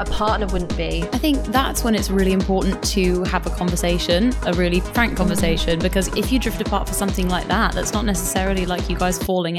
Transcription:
Already playing: G#2 D#3 G#4 D#5
0.01 B5
0.06 G#1 D#3 G#3 B3 G#4, closed hi-hat, open hi-hat, shaker
0.17 D#4, closed hi-hat, shaker
0.27 kick, snare, closed hi-hat, shaker
0.38 G#1 D#3 G#3 B3 G#4, snare
0.49 G#1 D#4, closed hi-hat, open hi-hat, shaker
0.59 closed hi-hat, shaker
0.70 D#3 G#3 B3 G#4, kick, snare, closed hi-hat, shaker
0.81 G#1 D#4
0.91 G#1, closed hi-hat, open hi-hat, shaker
1.02 D#3 G#3 B3 G#4, cross-stick, snare, closed hi-hat, shaker
1.12 D#4, kick, snare, closed hi-hat, shaker
1.23 G#1
1.34 G#1 D#3 G#3 B3 G#4, closed hi-hat, open hi-hat, shaker
1.44 D#4, closed hi-hat, shaker
1.55 kick, snare, closed hi-hat, shaker
1.66 G#1 G#3, cross-stick, closed hi-hat, open hi-hat
1.76 G#1 D#3 B3 D#4 G#4, closed hi-hat, open hi-hat, shaker
1.87 closed hi-hat, shaker
1.97 G#3, kick, snare, closed hi-hat, shaker
2.08 G#1 D#3 B3 D#4 G#4
2.19 G#1, closed hi-hat, open hi-hat, shaker
2.30 G#3, closed hi-hat, shaker
2.40 D#3 B3 D#4 G#4, kick, snare, closed hi-hat, shaker
2.51 G#1
2.61 G#1 G#3, closed hi-hat, open hi-hat, shaker
2.72 D#3 B3 D#4 G#4, cross-stick, closed hi-hat, shaker
2.83 kick, snare, closed hi-hat, shaker
2.94 G#1 G#3, closed hi-hat
3.03 G#1 D#3 B3 D#4 G#4, closed hi-hat, open hi-hat, shaker
3.15 closed hi-hat, shaker
3.25 G#3, kick, snare, closed hi-hat, shaker
3.36 G#1 D#4, cross-stick
3.46 G#1 D#3 B3 G#4, closed hi-hat, open hi-hat, shaker
3.57 G#3, closed hi-hat, shaker
3.67 D#4, kick, snare, closed hi-hat, shaker
3.79 G#1 D#3 B3 G#4, snare
3.89 G#1 G#3, closed hi-hat, open hi-hat, shaker
4.00 D#4, snare, closed hi-hat, shaker
4.10 D#3 B3 G#4, kick, snare, closed hi-hat, shaker
4.21 G#1 G#3
4.31 G#1 D#4, closed hi-hat, open hi-hat, shaker
4.42 D#3 B3 G#4, cross-stick, snare, closed hi-hat, shaker
4.52 G#3, kick, snare, closed hi-hat, shaker
4.64 G#1 D#4
4.74 G#1 D#3 B3 G#4, closed hi-hat, open hi-hat, shaker
4.85 G#3, closed hi-hat, shaker
4.95 D#4, kick, snare, closed hi-hat, shaker
5.06 G#1, cross-stick, closed hi-hat, open hi-hat
5.17 G#1 D#3 G#3 B3 G#4, closed hi-hat, open hi-hat, shaker
5.28 G#3, closed hi-hat, shaker
5.38 kick, snare, closed hi-hat, shaker
5.49 G#1 D#3 G#3 B3 G#4
5.59 G#1 D#4, closed hi-hat, open hi-hat, shaker
5.70 D#4, closed hi-hat, shaker
5.80 B2 G3 E4 G4, kick, snare, closed hi-hat, shaker
5.88 E1 E3 E5
6.02 E1 C#4, closed hi-hat, open hi-hat, ride, shaker
6.13 B2 G3 E4, cross-stick, closed hi-hat, shaker
6.23 E3, kick, snare, closed hi-hat, shaker
6.34 E1 C#4, closed hi-hat
6.44 E1 B2 G3 E4, closed hi-hat, open hi-hat, ride, shaker
6.55 E3, closed hi-hat, shaker
6.65 C#4, kick, snare, closed hi-hat, shaker
6.76 E1, cross-stick
6.87 E1 B2 E3 G3 E4, closed hi-hat, open hi-hat, ride, shaker
6.98 C#4, closed hi-hat, shaker
7.08 kick, snare, closed hi-hat, shaker
7.19 E1 B2 E3 G3 E4, snare
7.29 E1 C#4, closed hi-hat, open hi-hat, ride, shaker
7.40 snare, closed hi-hat, shaker
7.50 B2 E3 G3 E4, kick, snare, closed hi-hat, shaker
7.62 E1 C#4
7.72 E1, closed hi-hat, open hi-hat, ride, shaker
7.83 B2 E3 G3 E4, cross-stick, snare, closed hi-hat, shaker
7.93 C#4, kick, snare, closed hi-hat, shaker
8.04 E1
8.14 E1 B2 E3 G3 E4, closed hi-hat, open hi-hat, ride, shaker
8.25 C#4, closed hi-hat, shaker
8.36 kick, snare, closed hi-hat, shaker
8.46 E1 E3, cross-stick, closed hi-hat, open hi-hat
8.57 E1 B2 G3 C#4 E4, closed hi-hat, open hi-hat, ride, shaker
8.68 closed hi-hat, shaker
8.78 E3, kick, snare, closed hi-hat, shaker
8.89 E1 B2 G3 C#4 E4
9.00 E1, closed hi-hat, open hi-hat, ride, shaker
9.10 E3, closed hi-hat, shaker
9.21 B2 G3 C#4 E4, kick, snare, closed hi-hat, shaker

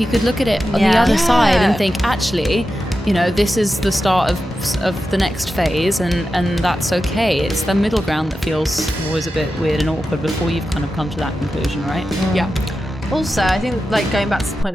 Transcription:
Already playing: D2
0.03 floor tom
0.14 D2, kick, snare
0.26 floor tom, mid tom
0.36 D2
0.60 D2, kick, floor tom
0.83 D2, floor tom
0.96 floor tom
1.07 B1, kick
1.28 C2, floor tom, mid tom
1.41 mid tom
1.53 C2, kick, floor tom
1.77 C2
1.88 floor tom
2.00 C2, kick
2.11 floor tom
2.23 C2
2.45 G1, kick, floor tom
2.68 C2, floor tom
2.80 floor tom, mid tom
2.92 C2, kick
3.05 floor tom
3.13 C2, floor tom
3.27 mid tom
3.37 C2, kick, floor tom
3.60 C2
3.72 floor tom
3.83 C2, kick
3.94 floor tom
4.05 C2
4.29 C2, kick, floor tom
4.50 C2, floor tom
4.63 floor tom, mid tom
4.74 C2, kick
4.86 floor tom
4.95 F1, floor tom
5.09 mid tom
5.20 F1, kick, floor tom
5.42 F1
5.55 floor tom
5.66 F1, kick
5.77 floor tom
5.89 F1
6.11 C2, kick, floor tom
6.34 F1, floor tom
6.46 floor tom, mid tom
6.57 F1, kick
6.69 floor tom
6.80 F1, floor tom
6.92 mid tom
7.04 F1, kick, floor tom
7.27 F1
7.39 floor tom
7.50 F1, kick, snare
7.62 floor tom, mid tom
7.73 F1
7.96 F1, kick
8.08 kick
8.20 F1
8.31 kick
8.43 F1, kick
8.66 F1, kick
8.78 snare
8.88 F1, kick, floor tom, crash
9.12 F1
9.34 F1, floor tom
9.57 A1, mid tom
9.70 floor tom
9.80 F1, kick
10.02 F1, floor tom
10.26 F1, snare
10.37 floor tom, mid tom
10.49 A1, mid tom
10.72 G1, kick, floor tom
10.94 G1
11.17 G1, floor tom
11.42 G1, mid tom
11.53 floor tom
11.64 G2, kick
11.88 floor tom
12.11 G1, snare
12.22 floor tom, mid tom
12.33 A#1, mid tom
12.56 C2, kick, floor tom
12.78 C2
13.02 C2, floor tom
13.26 D#2, mid tom
13.37 floor tom
13.49 C2, kick
13.72 C2, floor tom
13.96 C2, snare
14.06 floor tom, mid tom
14.18 C2, mid tom
14.40 D2, kick, floor tom

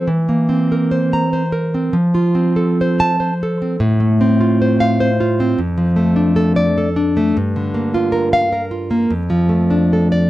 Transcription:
0.07 E3
0.29 A#3
0.49 C4
0.72 A#4
0.91 C5
1.13 A#5
1.33 C5
1.52 A#4
1.74 C4
1.93 F3
2.15 F4
2.35 C4
2.56 A4
2.81 C5
3.00 A5
3.20 C5
3.43 A4
3.62 C4
3.80 A2
4.00 A3
4.21 C4
4.41 F4
4.62 C5
4.80 F5
5.00 C5
5.20 F4
5.40 C4
5.58 F2
5.78 F3
5.96 A3
6.16 D4
6.36 A4
6.56 D5
6.78 A4
6.96 D4
7.17 A3
7.37 G2
7.56 D3
7.74 A#3
7.94 F4
8.12 A#4
8.33 F5
8.53 A#4
8.71 F4
8.91 A#3
9.11 F2
9.30 F3
9.49 A3
9.70 D4
9.93 A4
10.12 D5

